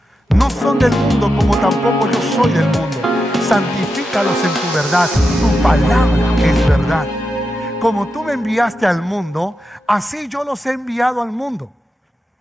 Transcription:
0.31 wobble bass A#1, string section C#3 G#3 A#3, ambient pad C#4, kick, riser
0.41 closed hi-hat
0.50 ambient pad C5, closed hi-hat
0.61 tine electric piano A#3 C4 C#4 G#4
0.80 slap bass G#1
0.92 tine electric piano A#3 C4 C#4 F4, snare, closed hi-hat
0.99 ambient pad A#5
1.10 slap bass C#2, closed hi-hat
1.26 ambient pad G#5
1.41 tine electric piano A#3 C4 C#4 G#4, kick, snare, closed hi-hat
1.52 wobble bass C#2, tine electric piano A#3 C4 C#4 G#4, closed hi-hat
1.71 snare, closed hi-hat
1.83 tine electric piano A#3 C4 C#4 G#4
2.01 wobble bass G#1, closed hi-hat
2.13 snare, closed hi-hat
2.32 tine electric piano A#3 C4 C#4 C5, closed hi-hat
2.43 slap bass G#1
2.61 tenor saxophone C#4
2.73 string section C3 F#3 G#3, tenor saxophone C#4, ambient pad F#4, kick, closed hi-hat
2.92 closed hi-hat
3.03 tine electric piano A#3 C4 F#4 G#4, tenor saxophone F4
3.34 slap bass F#1, tine electric piano A#3 C4 F#4 G#4, snare, closed hi-hat
3.53 closed hi-hat
3.83 wobble bass G#1, tine electric piano A#3 C4 F#4 G#4, kick, closed hi-hat
3.95 closed hi-hat
4.13 tenor saxophone C4, closed hi-hat
4.25 tine electric piano A#3 C4 F#4 G#4
4.44 snare, closed hi-hat
4.56 snare, closed hi-hat
4.74 wobble bass G#1, kick, closed hi-hat
4.86 tine electric piano A#3 C4 F#4 G#4
5.04 wobble bass D#2
5.16 wobble bass A#1, string section A#2 G#3 C5, tine electric piano A#3 C4 C#4 G#4, kick, crash, impact
5.28 ambient pad C5
5.37 ambient pad G#5
5.45 ambient pad A#5
6.38 snare
6.56 snare
6.68 kick

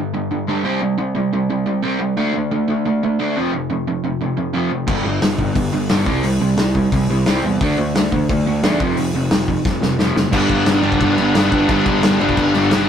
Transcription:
Already playing: overdriven electric guitar G2 D3
0.14 overdriven electric guitar G2 D3
0.31 overdriven electric guitar G2 D3
0.47 overdriven electric guitar G2 D3 G3
0.64 overdriven electric guitar C3 G3 C4
0.81 overdriven electric guitar C3 G3
0.98 overdriven electric guitar C3 G3
1.15 overdriven electric guitar C3 G3
1.33 overdriven electric guitar C3 G3
1.50 overdriven electric guitar C3 G3
1.67 overdriven electric guitar C3 G3
1.84 overdriven electric guitar C3 G3 C4
2.00 overdriven electric guitar C3 G3
2.17 overdriven electric guitar D3 A3 D4
2.36 overdriven electric guitar D3 A3
2.51 overdriven electric guitar D3 A3
2.70 overdriven electric guitar D3 A3
2.86 overdriven electric guitar D3 A3
3.03 overdriven electric guitar D3 A3
3.19 overdriven electric guitar D3 A3 D4
3.37 overdriven electric guitar F2 C3 F3
3.53 overdriven electric guitar F2 C3
3.70 overdriven electric guitar F2 C3
3.88 overdriven electric guitar F2 C3
4.05 overdriven electric guitar F2 C3
4.22 overdriven electric guitar F2 C3
4.38 overdriven electric guitar F2 C3
4.54 overdriven electric guitar F2 C3 F3
4.72 overdriven electric guitar F2 C3
4.87 picked electric bass G1, overdriven electric guitar G2 D3 G3, kick, crash
5.05 picked electric bass G1, overdriven electric guitar G2 D3
5.22 picked electric bass G1, overdriven electric guitar G2 D3, snare, open hi-hat
5.38 picked electric bass G1, overdriven electric guitar G2 D3, kick
5.55 picked electric bass G1, overdriven electric guitar G2 D3, kick, open hi-hat
5.73 picked electric bass G1, overdriven electric guitar G2 D3
5.89 picked electric bass G1, overdriven electric guitar G2 D3 G3, snare, open hi-hat
6.06 picked electric bass C2, overdriven electric guitar C3 G3 C4, kick
6.23 picked electric bass C2, overdriven electric guitar C3 G3, open hi-hat
6.40 picked electric bass C2, overdriven electric guitar C3 G3
6.57 picked electric bass C2, overdriven electric guitar C3 G3, snare, open hi-hat
6.75 overdriven electric guitar C3 G3, kick
6.92 picked electric bass C2, overdriven electric guitar C3 G3, kick, open hi-hat
7.09 picked electric bass C2, overdriven electric guitar C3 G3
7.26 picked electric bass C2, overdriven electric guitar C3 G3 C4, snare, open hi-hat
7.43 picked electric bass E2, overdriven electric guitar C3 G3
7.61 picked electric bass D2, overdriven electric guitar D3 A3 D4, kick, open hi-hat
7.78 picked electric bass D2, overdriven electric guitar D3 A3
7.95 picked electric bass D2, overdriven electric guitar D3 A3, snare, open hi-hat
8.11 picked electric bass D2, overdriven electric guitar D3 A3, kick
8.29 picked electric bass D2, overdriven electric guitar D3 A3, kick, open hi-hat
8.46 picked electric bass D2, overdriven electric guitar D3 A3
8.63 picked electric bass E2, overdriven electric guitar D3 A3 D4, snare, open hi-hat
8.80 picked electric bass F1, overdriven electric guitar F2 C3 F3, kick
8.97 picked electric bass F1, overdriven electric guitar F2 C3, open hi-hat
9.13 picked electric bass F1, overdriven electric guitar F2 C3
9.31 picked electric bass F1, overdriven electric guitar F2 C3, snare, open hi-hat
9.48 overdriven electric guitar F2 C3, kick
9.65 picked electric bass F1, overdriven electric guitar F2 C3, kick, snare
9.82 picked electric bass F1, overdriven electric guitar F2 C3, snare
9.99 picked electric bass F1, overdriven electric guitar F2 C3 F3, snare
10.15 picked electric bass F#1, overdriven electric guitar F2 C3, snare
10.32 picked electric bass G1, distorted electric guitar G2 D3 G3 B3 D4, overdriven electric guitar G2 D3 G3, kick, crash
10.49 picked electric bass G1, kick, crash
10.66 picked electric bass G1, snare, crash
10.82 picked electric bass G1, overdriven electric guitar G2 D3 G3, distorted electric guitar G2 D3 G3 B3 D4, crash
10.92 kick
11.00 picked electric bass G1, kick, crash
11.18 picked electric bass G1, overdriven electric guitar G2 D3 G3, crash
11.34 picked electric bass G1, distorted electric guitar G2 D3 G3 B3 D4, overdriven electric guitar G2 D3 G3, snare, crash
11.52 picked electric bass G1, kick, crash
11.68 picked electric bass G1, distorted electric guitar G2 D3 G3 B3 D4, overdriven electric guitar G2 D3, kick, crash
11.72 overdriven electric guitar G3
11.86 picked electric bass G1, kick, crash
12.03 picked electric bass G1, snare, crash
12.20 picked electric bass G1, overdriven electric guitar G2 D3 G3, distorted electric guitar G2 D3 G3 B3 D4, crash
12.29 kick
12.37 picked electric bass G1, kick, crash
12.54 picked electric bass G1, overdriven electric guitar G2 D3 G3, crash
12.71 picked electric bass G1, overdriven electric guitar G2 D3 G3, distorted electric guitar G2 D3 G3 B3, snare, crash
12.75 distorted electric guitar D4

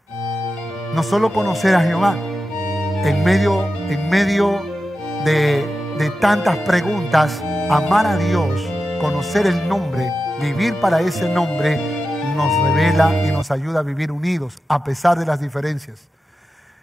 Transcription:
0.10 cello A#2, violin G5
0.43 viola F4, violin A#4
0.57 violin F5
0.72 cello A#2, violin D5
1.03 viola F4, violin A#4
1.18 violin D#5
1.31 cello A2, viola D#4, violin C5 F5
1.62 viola D#4, violin C5
1.92 cello A#2, viola D4, violin A#4
2.22 viola D4, violin A#4
2.52 cello G2, viola D#4, violin A#4 A#5
2.97 violin A5
3.13 violin F5
3.59 violin D#5
3.74 cello F2, viola D4, violin A#4 F5
4.06 viola D#4
4.36 viola F4, violin D5
4.67 violin C5
4.97 cello A#2, viola D4, violin A#4 G5
5.30 viola F4, violin D5
5.46 violin F5
5.59 viola D4, violin A#4 D5
5.92 viola F4, violin D5
6.05 violin D#5
6.20 cello A2, viola F4, violin C5 F5
6.52 viola D#4, violin A4
6.80 cello A#2, viola F4, violin A#4
7.11 viola D4, violin D5
7.40 cello F2, viola D#4, violin A4 G5
7.87 violin F5
8.01 cello G2, viola D4, violin A#4 D5
8.49 violin D#5
8.65 cello F2, viola A4, violin C5 F5
9.30 violin D5
9.64 violin C5
9.93 cello A#2, violin G5
10.26 viola F4, violin A#4
10.40 violin F5
10.54 cello A#2, violin D5
10.86 viola F4, violin A#4
10.99 violin D#5
11.15 cello A2, viola D#4, violin C5 F5
11.47 viola D#4, violin C5
11.75 cello A#2, viola D4, violin A#4
12.05 viola D4, violin A#4 G5
12.22 violin A5
12.36 cello G2, viola D#4, violin A#4 A#5
12.82 violin A5
12.97 violin F5

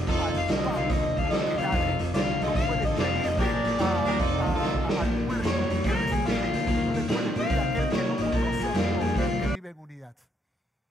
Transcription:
0.06 fingered electric bass F1, clean electric guitar F2 C3, horn section D#4 F4 A4, kick, closed hi-hat
0.34 fingered electric bass F1, clean electric guitar F2 C3, harmonica F5, closed hi-hat
0.48 fingered electric bass C2, clean electric guitar F2 D3, harmonica D#5, snare, closed hi-hat
0.75 fingered electric bass C2, clean electric guitar F2 D3, horn section D#4 F4 A4, harmonica F5, closed hi-hat
0.90 fingered electric bass D#2, clean electric guitar F2 D3, harmonica D#5, kick, closed hi-hat
1.16 fingered electric bass D#2, clean electric guitar F2 D3, harmonica F5, kick, closed hi-hat
1.24 horn section D#4 F4 A4
1.29 fingered electric bass D2, clean electric guitar F2 C3, harmonica D#5, snare, closed hi-hat
1.57 fingered electric bass D2, clean electric guitar F2 C3, harmonica F5, closed hi-hat
1.72 fingered electric bass F1, clean electric guitar F2 C3, horn section D#4 F4 A4, kick, closed hi-hat
1.99 fingered electric bass F1, clean electric guitar F2 C3, closed hi-hat
2.13 fingered electric bass C2, clean electric guitar F2 D3, harmonica C5 D5 F5, snare, closed hi-hat
2.39 fingered electric bass C2, clean electric guitar F2 D3, horn section D#4 F4 A4, harmonica D#5, closed hi-hat
2.55 fingered electric bass A1, clean electric guitar F2 D3, harmonica F5, kick, snare, closed hi-hat
2.82 fingered electric bass A1, clean electric guitar F2 D3, harmonica D#5, kick, closed hi-hat
2.88 horn section D#4 F4 A4
2.96 fingered electric bass F1, clean electric guitar F2 C3, harmonica C5 D5 F5, snare, closed hi-hat
3.24 fingered electric bass F1, clean electric guitar F2 C3, harmonica D#5, closed hi-hat
3.37 fingered electric bass A#1, clean electric guitar A#2 F3, horn section D4 G#4 A#4, harmonica G4 A#4 D5, kick, snare, closed hi-hat
3.64 fingered electric bass A#1, clean electric guitar A#2 F3, snare, closed hi-hat
3.78 fingered electric bass F2, clean electric guitar A#2 G3, snare, closed hi-hat
4.04 fingered electric bass D#2, clean electric guitar A#2 G3, horn section D4 G#4 A#4, closed hi-hat
4.19 fingered electric bass F1, clean electric guitar F2 C3, horn section D#4 F4 A4, kick, closed hi-hat
4.46 fingered electric bass D#2, clean electric guitar F2 D3, kick, closed hi-hat
4.53 horn section D#4 F4 A4
4.60 fingered electric bass D2, clean electric guitar F2 C3, snare
4.74 kick
4.86 fingered electric bass D2, clean electric guitar F2 C3, snare
5.01 fingered electric bass A#1, clean electric guitar A#2 F3, kick, closed hi-hat
5.27 fingered electric bass A#1, clean electric guitar A#2 F3, closed hi-hat
5.41 fingered electric bass F2, clean electric guitar A#2 G3, closed hi-hat
5.45 harmonica C#5, snare
5.69 fingered electric bass F2, clean electric guitar A#2 G3, closed hi-hat
5.83 fingered electric bass D2, clean electric guitar A#2 G3, kick, snare, closed hi-hat
5.88 harmonica A#4
6.11 fingered electric bass D2, clean electric guitar A#2 G3, harmonica G#4, kick, closed hi-hat
6.25 fingered electric bass A#1, clean electric guitar A#2 F3, harmonica F4, snare, closed hi-hat
6.53 fingered electric bass D2, clean electric guitar A#2 F3, closed hi-hat
6.67 fingered electric bass D#2, clean electric guitar D#3 A#3, kick, snare, closed hi-hat
6.93 fingered electric bass D#2, clean electric guitar D#3 A#3, closed hi-hat
7.08 fingered electric bass A#2, clean electric guitar D#3 C4, snare, closed hi-hat
7.35 fingered electric bass A#2, clean electric guitar D#3 C4, harmonica F5, closed hi-hat
7.49 fingered electric bass C#3, clean electric guitar D#3 C4, kick, closed hi-hat
7.77 fingered electric bass C#3, clean electric guitar D#3 C4, harmonica D#5, kick, closed hi-hat
7.90 fingered electric bass C3, clean electric guitar D#3 A#3, snare, closed hi-hat
7.95 harmonica C#5
8.18 fingered electric bass A1, clean electric guitar D#3 A#3, closed hi-hat
8.22 harmonica D#5
8.32 fingered electric bass A#1, clean electric guitar A#2 F3, kick, closed hi-hat
8.37 harmonica A#4
8.59 fingered electric bass A#1, clean electric guitar A#2 F3, closed hi-hat
8.63 harmonica G#4
8.73 fingered electric bass F2, clean electric guitar A#2 G3, snare, closed hi-hat
8.78 harmonica F4
9.00 fingered electric bass F2, clean electric guitar A#2 G3, harmonica G#4, closed hi-hat
9.14 fingered electric bass D2, clean electric guitar A#2 G3, harmonica C4 D4 F4, kick, closed hi-hat
9.41 fingered electric bass D2, clean electric guitar A#2 G3, kick, closed hi-hat
9.45 harmonica D4

